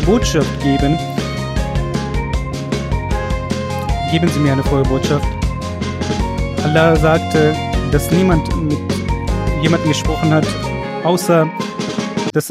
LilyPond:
<<
  \new Staff \with { instrumentName = "Violin" } { \time 4/4 \key des \major \tempo 4 = 156 c''4 c''8 f''4. ees''4 | des''8 c''4 r2 r8 | c''4 c''4 f''4 ees''4 | des''8 c''4 r2 r8 |
des''4 ges''4 f''2 | ees''8 des''2 r4. | c''4 c''4 f''4 ees''8 des''8~ | des''4. r2 r8 | }
  \new Staff \with { instrumentName = "Clean electric guitar" } { \time 4/4 \key des \major aes'8 des''4 bes'8 c''4 des''8 bes'8 | aes'8 f'8 aes'8 bes'8 c''4 des''8 bes'8 | aes'8 c''4 aes'8 bes'4 c''8 bes'8 | aes'8 f'8 aes'8 bes'8 c''4 c''8 aes'8 |
bes'8 des''4 bes'8 c''4 des''8 bes'8 | ges'8 f'8 aes'8 bes'8 c''4 des''8 bes'8 | aes'8 c''4 bes'8 c''4 des''8 bes'8 | aes'8 f'8 aes'8 bes'8 c''4 des''8 bes'8 | }
  \new Staff \with { instrumentName = "Steel-string acoustic guitar" } { \time 4/4 \key des \major <des f aes c' f'>8 <aes c' f'>8 <f aes c' f'>4. <aes c' f'>8 <f aes c' f'>8 <aes c' f'>8 | <des f aes c' f'>8 <aes c' f'>8 <f aes c' f'>4. <aes c' f'>8 <f aes c' f'>8 <aes c' f'>8 | <f, c f aes c' f'>8 <f aes c' f'>8 <f aes c' f'>4. <f aes c' f'>8 <f aes c' f'>8 <f aes c' f'>8 | <f, c f aes c' f'>8 <f aes c' f'>8 <f aes c' f'>4. <f aes c' f'>8 <f aes c' f'>8 <f aes c' f'>8 |
<ges bes des' f'>8 <bes des' f'>8 <ges bes des'>4. <bes des' f'>8 <ges bes des' f'>8 <bes des' f'>8 | <ges bes des' f'>8 <bes des' f'>8 <ges bes des' f'>4. <bes des' f'>8 <ges bes des' f'>8 <bes des' f'>8 | <aes, ees ges aes c' aes'>8 <ges aes c' aes'>8 <ges aes c' aes'>4. <ges aes c' aes'>8 <ges aes c' aes'>8 <ges aes c' aes'>8 | <des f aes c' aes'>8 <aes c' aes'>8 <f aes c' aes'>4. <aes c' aes'>8 <f aes c' aes'>8 <aes c' aes'>8 | }
  \new Staff \with { instrumentName = "Picked electric bass" } { \clef bass \time 4/4 \key des \major des,8 des,8 des,8 des,8 des,8 des8 des,8 c,8 | des,8 des,8 des,8 des,8 des,8 des8 des,8 ges,,8 | f,,8 f,,8 f,,8 f,,8 f,,8 f,8 f,,8 ges,,8 | f,,8 f,,8 f,,8 f,,8 f,,8 f,8 f,,8 f,,8 |
r8 ges,,8 ges,,8 ges,,8 ges,,8 ges,8 ges,,8 f,,8 | ges,,8 ges,,8 ges,,8 ges,,8 ges,,8 ges,8 ges,,8 ges,,8 | aes,,8 aes,,8 aes,,8 aes,,8 aes,,8 aes,8 aes,,8 c,8 | r1 | }
  \new DrumStaff \with { instrumentName = "Drums" } \drummode { \time 4/4 <hh bd>8 <hh bd>8 <hh sn>8 hh8 <hh bd>8 hh8 <hh sn>8 hh8 | <hh bd>8 <hh bd>8 <hh sn>8 <hh bd>8 <hh bd>8 <hh sn>8 <hh sn>8 <hh bd>8 | <hh bd>8 <hh bd>8 <hh sn>8 hh8 <hh bd>8 hh8 <hh sn>8 hh8 | <hh bd>8 <hh bd>8 <hh sn>8 <hh bd>8 <hh bd>8 <hh sn>8 sn8 sn16 sn16 |
<hh bd>8 <hh bd>8 <hh sn>8 hh8 <hh bd>8 hh8 <hh sn>8 hh8 | <hh bd>8 <hh bd>8 <hh sn>8 <hh bd>8 <hh bd>8 hh8 <hh sn>8 <hh bd>8 | <hh bd>8 <hh bd>8 <hh sn>8 hh8 <hh bd>8 hh8 <hh sn>8 hh8 | r4 r4 sn8 sn16 sn16 sn8 sn16 sn16 | }
>>